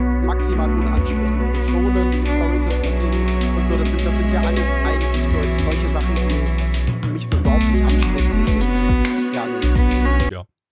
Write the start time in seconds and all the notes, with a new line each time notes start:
Already playing: B1 B3 F#4 C#5 C#6
0.11 shaker
0.24 F#4
0.39 D4, open hi-hat, shaker
0.52 A3 B4, open hi-hat, shaker
0.68 D4, shaker
0.81 D4, open hi-hat
0.96 B4, open hi-hat, udu, shaker
1.10 A3 C#4, open hi-hat, shaker
1.26 shaker
1.39 B3 F#4
1.55 open hi-hat, shaker
1.68 B3, open hi-hat, shaker
1.83 shaker
1.97 F#4
2.12 D4, open hi-hat, shaker
2.26 D4, open hi-hat, shaker
2.41 D4, shaker
2.54 D4
2.70 B4, open hi-hat, shaker
2.83 B1 F#3 C#4 G#4 C#5 E5, open hi-hat, shaker
2.99 shaker
3.12 F#4, open hi-hat
3.28 open hi-hat, shaker
3.41 B3, open hi-hat, shaker
3.57 shaker
3.70 G#3 F#4
3.85 C#4, open hi-hat, shaker
3.99 G#3, open hi-hat, shaker
4.14 C#4, shaker
4.28 C#4
4.43 B4, open hi-hat, shaker
4.56 C#4, open hi-hat, shaker
4.72 shaker
4.85 F#4
5.01 open hi-hat, shaker
5.14 E3 B3, open hi-hat, shaker
5.30 udu, shaker
5.43 F#4, open hi-hat
5.58 C#4, open hi-hat, udu, shaker
5.72 open hi-hat, shaker
5.87 C#4, shaker
6.00 F#3 C#4, open hi-hat
6.16 B4, open hi-hat, shaker
6.29 E3 C#4, open hi-hat, shaker
6.45 shaker
6.58 C#4, open hi-hat
6.74 open hi-hat, shaker
6.87 high tom
7.03 high tom
7.32 mid tom
7.45 B1 A3 B3 F#4 C#5, kick, shaker
7.61 open hi-hat, shaker
7.74 G#3 F#4
7.89 D4, open hi-hat, shaker
8.03 F#1 F#3, finger snap, shaker
8.18 B1 D4, open hi-hat, shaker
8.31 F#1 A3 D4
8.47 F#1 B4, kick, open hi-hat, shaker
8.60 B3 C#4, shaker
8.76 shaker
8.89 B1 F#4, kick
9.05 finger snap, open hi-hat, shaker
9.18 B3, shaker
9.34 open hi-hat, shaker
9.47 F#4
9.62 B1 D4, open hi-hat, shaker
9.75 B3, kick, shaker
9.91 D4, open hi-hat, shaker
10.04 C#4 D4
10.20 B4, kick, open hi-hat, shaker